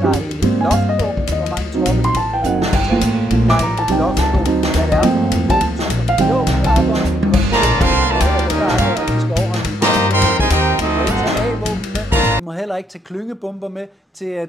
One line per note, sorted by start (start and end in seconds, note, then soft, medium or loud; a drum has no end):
0.00 0.12 G2 medium
0.00 0.13 F3 soft
0.00 0.13 G3 soft
0.00 0.13 C4 soft
0.04 0.13 C#4 medium
0.04 0.10 G4 medium
0.13 0.41 D#2 loud
0.13 kick soft
0.13 hi-hat pedal medium
0.13 ride medium
0.31 ride soft
0.42 0.70 G#2 medium
0.42 1.54 G3 medium
0.42 1.54 A#3 soft
0.42 1.54 C4 medium
0.42 kick soft
0.42 ride medium
0.61 0.71 G#5 medium
0.71 0.99 G2 loud
0.71 0.89 F5 medium
0.71 kick soft
0.71 hi-hat pedal medium
0.71 ride medium
0.89 1.00 D#5 medium
0.99 1.27 F2 medium
0.99 1.28 D5 medium
0.99 kick soft
0.99 ride medium
1.17 kick medium
1.27 1.57 D#2 loud
1.27 kick soft
1.27 hi-hat pedal medium
1.27 ride medium
1.32 1.74 D#5 medium
1.46 ride medium
1.57 1.85 D2 medium
1.57 kick soft
1.57 ride medium
1.74 2.12 F#3 medium
1.74 2.13 C4 soft
1.74 2.13 D#4 medium
1.86 2.14 A#1 medium
1.86 kick soft
1.86 hi-hat pedal medium
1.86 ride medium
2.04 2.15 C6 medium
2.04 ride medium
2.15 2.43 A1 medium
2.15 2.33 A5 medium
2.15 kick soft
2.15 ride medium
2.33 2.44 G5 medium
2.42 2.72 F#1 loud
2.42 2.60 F#3 soft
2.42 2.61 C4 soft
2.42 2.61 D#4 medium
2.42 2.44 F5 soft
2.42 hi-hat pedal medium
2.46 2.72 F#5 medium
2.62 snare medium
2.73 3.01 G1 medium
2.73 3.17 G5 medium
2.73 kick medium
2.73 crash medium
2.91 3.29 A3 medium
2.91 3.29 A#3 medium
2.91 3.29 F4 medium
3.01 3.30 A1 loud
3.01 kick soft
3.01 hi-hat pedal medium
3.01 ride medium
3.31 3.59 A#1 medium
3.31 3.47 A3 soft
3.31 3.47 A#3 soft
3.31 3.48 F4 medium
3.31 kick soft
3.31 ride medium
3.48 3.60 D6 loud
3.48 snare medium
3.59 3.87 A1 loud
3.59 3.79 A#5 medium
3.59 kick soft
3.59 hi-hat pedal medium
3.59 ride medium
3.77 3.89 A5 medium
3.77 ride medium
3.88 3.98 C2 medium
3.88 4.44 G3 medium
3.88 4.44 C4 soft
3.88 4.44 D#4 medium
3.88 4.17 G5 medium
3.88 kick soft
3.88 ride medium
3.98 4.07 A1 medium
4.07 4.16 G1 medium
4.17 4.45 C#2 loud
4.17 4.62 A5 medium
4.17 kick soft
4.17 snare soft
4.17 hi-hat pedal medium
4.17 ride medium
4.35 kick medium
4.45 4.74 D2 medium
4.45 5.00 F#3 medium
4.45 5.01 C4 soft
4.45 5.01 D#4 medium
4.45 kick soft
4.45 ride medium
4.63 snare medium
4.63 ride soft
4.74 5.02 D#2 loud
4.74 kick soft
4.74 snare soft
4.74 hi-hat pedal medium
4.74 ride medium
4.92 5.03 D#5 medium
4.92 kick medium
4.92 ride medium
5.02 5.31 G2 medium
5.02 6.14 F3 medium
5.02 6.14 A3 soft
5.02 6.14 A#3 soft
5.02 6.15 C4 medium
5.02 5.47 G5 medium
5.02 kick soft
5.02 ride medium
5.32 5.49 F2 loud
5.32 kick soft
5.32 hi-hat pedal medium
5.32 ride medium
5.49 5.61 A5 loud
5.49 muted upright bass stroke soft
5.49 kick medium
5.49 ride medium
5.60 5.89 D2 medium
5.60 kick soft
5.60 ride medium
5.79 snare medium
5.89 6.17 A#1 loud
5.89 kick soft
5.89 hi-hat pedal medium
5.89 ride medium
6.08 6.19 F5 medium
6.08 ride soft
6.18 6.46 A1 medium
6.18 6.63 D#3 medium
6.18 6.63 G3 soft
6.18 6.64 C4 medium
6.18 6.63 G5 medium
6.18 kick soft
6.18 ride medium
6.47 6.75 C2 loud
6.47 kick soft
6.47 snare soft
6.47 hi-hat pedal medium
6.47 ride medium
6.64 6.73 A5 medium
6.64 kick medium
6.64 ride medium
6.76 7.04 D2 loud
6.76 7.31 D#3 medium
6.76 7.31 F#3 medium
6.76 7.31 C4 medium
6.76 kick soft
6.76 ride medium
6.94 snare medium
7.04 7.33 D#2 loud
7.04 hi-hat pedal medium
7.23 high tom medium
7.33 7.62 G1 medium
7.33 kick medium
7.33 crash loud
7.51 7.79 D3 medium
7.51 7.79 F3 medium
7.51 7.78 A#3 loud
7.51 7.79 F4 medium
7.51 7.79 A4 loud
7.51 7.79 D5 loud
7.51 7.79 A#5 loud
7.51 snare medium
7.63 7.73 A#1 loud
7.63 kick soft
7.63 hi-hat pedal medium
7.63 ride medium
7.73 7.81 G1 medium
7.80 7.90 F1 medium
7.80 8.05 D3 loud
7.80 8.06 F3 loud
7.80 8.09 C4 loud
7.80 8.10 A#4 loud
7.80 8.10 F5 medium
7.80 8.10 A5 loud
7.80 8.10 C6 loud
7.80 kick loud
7.80 crash medium
7.91 8.19 C2 medium
8.06 8.19 D3 medium
8.06 8.19 F3 medium
8.06 8.19 A3 medium
8.11 8.21 F4 medium
8.11 8.21 A#4 medium
8.11 8.21 D5 medium
8.11 8.21 A5 loud
8.18 8.49 D2 loud
8.18 8.47 A#3 medium
8.18 8.48 D4 medium
8.18 8.48 G4 medium
8.18 kick soft
8.18 hi-hat pedal medium
8.18 ride medium
8.22 8.50 F4 medium
8.22 8.48 A#4 medium
8.22 8.50 D5 medium
8.22 8.50 G5 loud
8.39 ride medium
8.47 8.60 D#2 medium
8.47 8.75 G3 medium
8.47 8.75 A#3 medium
8.47 8.76 C#4 medium
8.47 8.75 D#4 medium
8.47 8.76 G4 medium
8.47 8.76 A#4 medium
8.47 8.76 D#5 medium
8.47 kick soft
8.47 ride medium
8.60 8.68 C#2 medium
8.68 8.78 A#1 medium
8.68 snare medium
8.78 8.95 G2 loud
8.78 8.95 A#3 medium
8.78 8.95 C#4 medium
8.78 8.95 F4 medium
8.78 8.95 G4 medium
8.78 8.95 A#4 medium
8.78 8.95 F5 loud
8.78 kick soft
8.78 hi-hat pedal medium
8.78 ride medium
8.96 9.25 G3 medium
8.96 9.25 A#3 medium
8.96 9.25 C#4 medium
8.96 9.25 D#4 medium
8.96 9.25 G4 medium
8.96 9.25 A#4 medium
8.96 9.25 D#5 medium
8.96 muted upright bass stroke soft
8.96 ride medium
9.07 9.35 A#2 loud
9.07 kick soft
9.07 ride medium
9.36 9.64 A2 loud
9.36 kick soft
9.36 hi-hat pedal medium
9.36 ride medium
9.54 snare soft
9.54 ride medium
9.64 9.92 G#2 medium
9.64 kick soft
9.64 ride medium
9.80 10.08 D#3 medium
9.80 10.08 G3 medium
9.80 10.08 A#3 medium
9.80 10.10 G4 loud
9.80 10.09 C5 loud
9.80 10.10 D#5 loud
9.80 10.09 A#5 loud
9.80 snare medium
9.80 ride medium
9.93 10.21 G2 loud
9.93 hi-hat pedal medium
10.10 10.37 D#3 loud
10.10 10.37 G3 loud
10.10 10.37 C4 loud
10.10 10.39 A#4 loud
10.10 10.39 G5 loud
10.10 10.39 C6 loud
10.10 ride medium
10.14 10.39 D#5 loud
10.22 10.50 F2 medium
10.22 kick soft
10.22 snare soft
10.22 ride medium
10.38 10.50 C3 medium
10.38 10.49 D#3 medium
10.38 10.50 G#3 medium
10.38 10.51 D#4 loud
10.38 10.50 A#4 loud
10.38 10.51 C5 loud
10.38 10.50 G#5 loud
10.38 kick medium
10.49 10.78 D#2 loud
10.49 10.77 C4 medium
10.49 10.77 D#4 medium
10.49 10.78 D#4 medium
10.49 10.77 G4 medium
10.49 10.78 A#4 medium
10.49 10.78 C5 medium
10.49 10.78 G5 loud
10.49 kick soft
10.49 hi-hat pedal medium
10.49 ride medium
10.79 11.07 D2 medium
10.79 11.07 A3 medium
10.79 11.07 C4 medium
10.79 11.10 C4 medium
10.79 11.08 D#4 medium
10.79 11.09 F#4 medium
10.79 11.10 A4 medium
10.79 11.10 D#5 loud
10.79 kick soft
10.79 ride medium
11.07 11.25 G1 loud
11.07 11.24 A3 medium
11.07 11.24 C4 medium
11.07 11.26 F#4 medium
11.07 11.27 A4 medium
11.07 11.27 C5 medium
11.07 11.27 F#5 loud
11.07 kick soft
11.07 hi-hat pedal medium
11.07 ride medium
11.11 11.27 D#4 medium
11.25 11.54 A3 medium
11.25 11.54 C4 medium
11.25 11.56 C4 medium
11.25 11.54 D#4 medium
11.25 11.56 A4 medium
11.25 11.56 D#5 medium
11.25 muted upright bass stroke soft
11.25 snare medium
11.29 11.56 F#4 medium
11.36 11.64 A1 medium
11.36 kick soft
11.36 ride medium
11.65 11.82 F#1 loud
11.65 kick soft
11.65 hi-hat pedal medium
11.65 ride medium
11.84 ride medium
11.94 12.22 G1 medium
11.94 kick soft
11.94 ride medium
12.11 12.39 D3 medium
12.11 12.39 F3 medium
12.11 12.38 A#3 loud
12.11 12.39 F4 loud
12.11 12.39 A4 loud
12.11 12.39 D5 medium
12.11 12.39 A#5 loud
12.11 kick loud
12.11 crash medium
12.23 12.39 A1 loud
12.23 hi-hat pedal medium